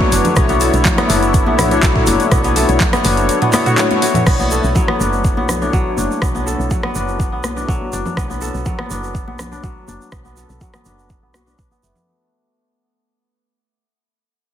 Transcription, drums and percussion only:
0.00 kick
0.12 open hi-hat, shaker
0.24 closed hi-hat, low conga, shaker
0.36 kick, cross-stick, closed hi-hat, mid tom, shaker
0.48 closed hi-hat, high conga, shaker
0.61 open hi-hat, shaker
0.73 closed hi-hat, shaker
0.85 kick, clap, closed hi-hat, low conga, shaker
0.98 cross-stick, closed hi-hat, high conga
1.10 open hi-hat, high conga, shaker
1.23 closed hi-hat, shaker
1.34 kick, closed hi-hat, shaker
1.46 high conga
1.59 cross-stick, mid tom, open hi-hat, high conga, low conga, shaker
1.71 closed hi-hat, shaker
1.83 kick, clap, closed hi-hat, shaker
1.96 kick, mid tom
2.07 open hi-hat, high conga, shaker
2.20 closed hi-hat, shaker
2.32 kick, cross-stick, closed hi-hat, mid tom, shaker
2.44 closed hi-hat, high conga, shaker
2.56 open hi-hat, shaker
2.69 closed hi-hat, shaker
2.80 kick, clap, closed hi-hat, low conga, shaker
2.93 cross-stick, closed hi-hat, high conga, shaker
3.05 open hi-hat, high conga, shaker
3.17 closed hi-hat, shaker
3.29 closed hi-hat, shaker
3.42 closed hi-hat, mid tom
3.53 cross-stick, clap, open hi-hat, high conga, shaker
3.66 closed hi-hat, mid tom, shaker
3.78 clap, closed hi-hat, high tom, shaker
3.91 closed hi-hat, high tom, high conga
4.02 open hi-hat, shaker
4.14 closed hi-hat, mid tom, low conga, shaker
4.27 kick, cross-stick, crash, shaker
4.39 high conga, shaker
4.51 shaker
4.64 shaker
4.75 kick, low conga, shaker
4.88 cross-stick, high conga
5.01 high conga, shaker
5.13 shaker
5.25 kick, shaker
5.37 high conga
5.48 cross-stick, high conga, low conga, shaker
5.62 shaker
5.73 kick, shaker
5.97 high conga, shaker
6.11 shaker
6.22 kick, cross-stick, shaker
6.35 high conga, shaker
6.47 shaker
6.60 shaker
6.71 kick, low conga, shaker
6.83 cross-stick, high conga
6.95 shaker
7.08 shaker
7.20 kick, shaker
7.44 cross-stick, high conga, shaker
7.57 shaker
7.68 kick, shaker
7.81 high conga
7.93 shaker
8.06 low conga, shaker
8.17 kick, cross-stick, shaker
8.30 high conga, shaker
8.41 shaker
8.55 shaker
8.65 kick, low conga, shaker
8.79 cross-stick, high conga
8.91 high conga, shaker
9.03 shaker
9.15 kick, shaker
9.28 high conga
9.39 cross-stick, high conga, low conga, shaker
9.52 shaker
9.64 kick, shaker
9.88 high conga, shaker
10.01 shaker
10.12 kick, cross-stick, shaker
10.24 high conga, shaker
10.37 shaker
10.49 shaker
10.61 kick, low conga, shaker
10.74 cross-stick, high conga, shaker
10.85 shaker
10.99 shaker
11.10 kick, shaker
11.34 cross-stick, high conga, shaker
11.47 shaker
11.59 kick, shaker
11.71 high conga, shaker
11.83 shaker
11.95 low conga, shaker

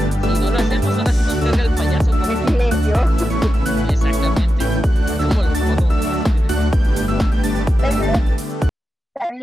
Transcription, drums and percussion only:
0.00 cabasa
0.11 closed hi-hat, cabasa
0.23 closed hi-hat, cabasa
0.35 open hi-hat, cabasa
0.47 closed hi-hat, cabasa
0.58 snare, closed hi-hat, cabasa
0.70 closed hi-hat, cabasa
0.82 open hi-hat, cabasa
0.94 closed hi-hat, cabasa
1.06 kick, closed hi-hat, crash, cabasa
1.18 closed hi-hat, cabasa
1.29 open hi-hat, ride, cabasa
1.41 closed hi-hat, cabasa
1.53 kick, snare, closed hi-hat, cabasa
1.65 closed hi-hat, cabasa
1.77 open hi-hat, ride, cabasa
1.88 closed hi-hat, cabasa
2.00 kick, closed hi-hat, cabasa
2.12 closed hi-hat, cabasa
2.24 open hi-hat, ride, cabasa
2.36 closed hi-hat, cabasa
2.47 kick, snare, closed hi-hat, cabasa
2.59 closed hi-hat, cabasa
2.71 open hi-hat, ride, cabasa
2.83 closed hi-hat, cabasa
2.95 kick, closed hi-hat, cabasa
3.07 closed hi-hat, cabasa
3.18 open hi-hat, ride, cabasa
3.30 closed hi-hat, cabasa
3.42 kick, snare, closed hi-hat, cabasa
3.54 closed hi-hat, cabasa
3.66 open hi-hat, ride, cabasa
3.77 closed hi-hat, cabasa
3.89 kick, closed hi-hat, cabasa
4.01 closed hi-hat, cabasa
4.13 open hi-hat, ride, cabasa
4.25 closed hi-hat, cabasa
4.36 kick, snare, closed hi-hat, cabasa
4.48 closed hi-hat, cabasa
4.60 open hi-hat, ride, cabasa
4.72 closed hi-hat, cabasa
4.84 kick, closed hi-hat, cabasa
4.96 closed hi-hat, cabasa
5.07 open hi-hat, ride, cabasa
5.19 closed hi-hat, cabasa
5.31 kick, snare, closed hi-hat, cabasa
5.43 closed hi-hat, cabasa
5.55 open hi-hat, ride, cabasa
5.66 closed hi-hat, cabasa
5.78 kick, closed hi-hat, cabasa
5.90 closed hi-hat, cabasa
6.02 open hi-hat, ride, cabasa
6.14 closed hi-hat, cabasa
6.25 kick, snare, closed hi-hat, cabasa
6.37 closed hi-hat, cabasa
6.49 open hi-hat, ride, cabasa
6.61 closed hi-hat, cabasa
6.73 kick, closed hi-hat, cabasa
6.85 closed hi-hat, cabasa
6.96 open hi-hat, ride, cabasa
7.08 closed hi-hat, cabasa
7.20 kick, snare, closed hi-hat, cabasa
7.32 closed hi-hat, cabasa
7.44 open hi-hat, ride, cabasa
7.55 closed hi-hat, cabasa
7.67 kick, closed hi-hat, cabasa
7.79 closed hi-hat, cabasa
7.91 open hi-hat, ride, cabasa
8.03 closed hi-hat, cabasa
8.14 kick, snare, closed hi-hat, cabasa
8.26 closed hi-hat, cabasa
8.38 open hi-hat, ride, cabasa
8.50 closed hi-hat, cabasa
8.62 kick, closed hi-hat, cabasa

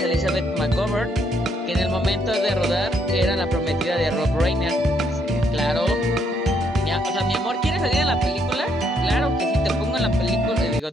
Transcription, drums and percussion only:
0.14 kick, closed hi-hat
0.28 cross-stick, closed hi-hat, high conga
0.56 closed hi-hat, high conga, low conga
0.72 kick, closed hi-hat
0.87 closed hi-hat, muted conga, high conga, low conga
1.16 kick, closed hi-hat, high conga
1.32 closed hi-hat
1.46 cross-stick, closed hi-hat, muted conga
1.75 kick, closed hi-hat, high conga, low conga
1.90 closed hi-hat
2.05 kick, closed hi-hat
2.21 muted conga
2.34 closed hi-hat
2.49 cross-stick, closed hi-hat
2.63 cross-stick, closed hi-hat, muted conga, high conga
2.92 kick, closed hi-hat, high conga, low conga
3.08 closed hi-hat
3.22 kick, closed hi-hat, muted conga, high conga, low conga
3.37 closed hi-hat, muted conga
3.51 kick, closed hi-hat, high conga
3.67 closed hi-hat
3.81 cross-stick, closed hi-hat, muted conga
4.10 open hi-hat, high conga, low conga
4.25 kick, closed hi-hat
4.40 kick, closed hi-hat
4.55 closed hi-hat, muted conga
4.69 closed hi-hat
4.85 kick, closed hi-hat
4.99 cross-stick, closed hi-hat, high conga
5.14 muted conga
5.28 closed hi-hat, high conga, low conga
5.43 kick, closed hi-hat
5.58 closed hi-hat, muted conga, high conga, low conga
5.74 muted conga
5.87 kick, closed hi-hat, high conga
6.03 closed hi-hat
6.17 cross-stick, closed hi-hat
6.32 muted conga
6.46 kick, closed hi-hat, high conga, low conga
6.61 closed hi-hat
6.75 kick, closed hi-hat, muted conga
6.90 closed hi-hat
7.05 closed hi-hat
7.20 closed hi-hat
7.34 cross-stick, closed hi-hat, muted conga, high conga
7.49 muted conga
7.63 kick, closed hi-hat, high conga, low conga
7.79 closed hi-hat
7.92 kick, closed hi-hat, muted conga, high conga, low conga
8.09 muted conga
8.21 kick, closed hi-hat, high conga
8.38 closed hi-hat
8.52 cross-stick, closed hi-hat
8.67 closed hi-hat
8.81 closed hi-hat, high conga, low conga
8.96 closed hi-hat
9.10 kick, closed hi-hat, muted conga
9.26 muted conga
9.40 closed hi-hat
9.54 kick, closed hi-hat
9.69 cross-stick, closed hi-hat, high conga
9.84 closed hi-hat, muted conga
9.97 closed hi-hat, high conga, low conga
10.13 kick, closed hi-hat
10.28 closed hi-hat, muted conga, high conga, low conga
10.56 kick, closed hi-hat, high conga
10.73 closed hi-hat

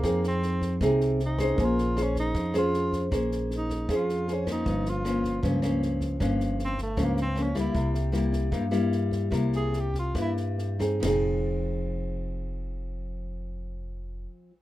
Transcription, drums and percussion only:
0.04 kick, cross-stick, snare
0.23 snare
0.42 snare
0.62 kick, snare
0.81 kick, cross-stick, snare
1.00 snare
1.19 snare
1.39 kick, cross-stick, snare
1.58 kick, snare
1.78 snare
1.97 cross-stick, snare
2.16 kick, snare
2.35 kick, snare
2.54 cross-stick, snare
2.73 snare
2.92 kick, snare
3.12 kick, cross-stick, snare
3.31 snare
3.51 snare
3.70 kick, snare
3.89 kick, cross-stick, snare
4.09 snare
4.28 snare
4.47 kick, cross-stick, snare
4.66 kick, snare
4.85 snare
5.05 cross-stick, snare
5.24 kick, snare
5.43 kick, snare
5.62 cross-stick, snare
5.82 snare
6.00 kick, snare
6.20 kick, cross-stick, snare
6.40 snare
6.59 snare
6.78 kick, snare
6.97 kick, cross-stick, snare
7.17 snare
7.36 snare
7.55 kick, cross-stick, snare
7.75 kick, snare
7.94 snare
8.13 cross-stick, snare
8.33 kick, snare
8.52 kick, snare
8.72 cross-stick, snare
8.92 snare
9.12 kick, snare
9.32 kick, cross-stick, snare
9.52 snare
9.73 snare
9.94 kick, snare
10.15 kick, cross-stick, snare
10.37 snare
10.58 snare
10.80 kick, cross-stick, snare
11.03 snare, floor tom, ride bell

